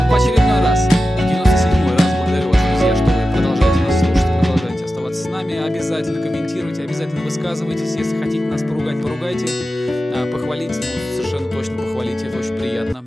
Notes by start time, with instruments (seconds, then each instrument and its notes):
Already playing: upright bass B1, ukulele F#4 F#5
0.09 twelve-string acoustic guitar B3 F#4 B4, ukulele B4, snare
0.25 snare
0.36 upright bass A1, twelve-string acoustic guitar A2 E3 F#3 A3 C#4 F#4, ukulele F#5, kick, snare
0.63 twelve-string acoustic guitar F#3 A3 C#4 F#4, ukulele F#4, snare
0.90 twelve-string acoustic guitar F#3 A3 C#4 F#4, ukulele A4, snare, clap, tambourine
1.17 twelve-string acoustic guitar F#3 A3 C#4 F#4, ukulele F#5, snare
1.32 snare
1.45 upright bass E2, twelve-string acoustic guitar A2 E3 F#3 A3 C#4 F#4, ukulele F#4, kick, snare
1.59 snare
1.71 upright bass E2, twelve-string acoustic guitar F#3 A3 C#4 F#4, snare
1.86 snare
1.98 twelve-string acoustic guitar F#3 A3 C#4 F#4, ukulele F#5, snare, clap, tambourine
2.13 snare
2.26 twelve-string acoustic guitar F#3 A3 C#4 F#4, snare
2.40 snare
2.53 upright bass A1, twelve-string acoustic guitar A2 E3 F#3 A3 C#4 F#4, steel-string acoustic guitar A2 F#4, ukulele F#5, kick, snare, crash
2.80 twelve-string acoustic guitar F#3 A3 C#4 F#4, steel-string acoustic guitar E4, ukulele C#5, snare
3.06 twelve-string acoustic guitar F#3 A3 C#4 F#4, ukulele F#4, kick, snare
3.34 steel-string acoustic guitar E3, twelve-string acoustic guitar F#3 A3 C#4 F#4, ukulele F#5, snare
3.60 upright bass E2, twelve-string acoustic guitar A2 E3 F#3 A3 C#4 F#4, steel-string acoustic guitar C#4, ukulele C#5, kick, snare
3.75 snare
3.88 upright bass E2, twelve-string acoustic guitar F#3 A3 C#4 F#4, ukulele F#4, steel-string acoustic guitar G#4
4.02 snare
4.14 steel-string acoustic guitar A2, twelve-string acoustic guitar F#3 A3 C#4 F#4, ukulele F#5, kick, snare
4.42 twelve-string acoustic guitar F#3 A3 C#4 F#4, snare
4.56 snare
4.69 steel-string acoustic guitar A2 A4
4.97 steel-string acoustic guitar C#4
5.25 steel-string acoustic guitar A4
5.51 steel-string acoustic guitar E4
5.79 steel-string acoustic guitar C#4
6.07 steel-string acoustic guitar E4
6.34 steel-string acoustic guitar C#4
6.61 steel-string acoustic guitar E3
6.88 steel-string acoustic guitar D3 F#4
7.16 steel-string acoustic guitar A3
7.43 steel-string acoustic guitar F#4
7.71 steel-string acoustic guitar E4
7.98 steel-string acoustic guitar A3
8.26 steel-string acoustic guitar E4
8.51 steel-string acoustic guitar D3
8.79 steel-string acoustic guitar C#3
9.06 steel-string acoustic guitar B2 F#4
9.33 steel-string acoustic guitar A3
9.47 steel-string acoustic guitar B3
9.61 steel-string acoustic guitar F#4
9.88 steel-string acoustic guitar D4
10.15 steel-string acoustic guitar B3
10.42 steel-string acoustic guitar D4
10.69 steel-string acoustic guitar A3
10.82 steel-string acoustic guitar B3
10.96 steel-string acoustic guitar F#3
11.23 steel-string acoustic guitar F#2 A4
11.51 steel-string acoustic guitar A3
11.78 steel-string acoustic guitar A4
12.06 steel-string acoustic guitar C#4
12.33 steel-string acoustic guitar A3
12.60 steel-string acoustic guitar C#4
12.86 steel-string acoustic guitar F#2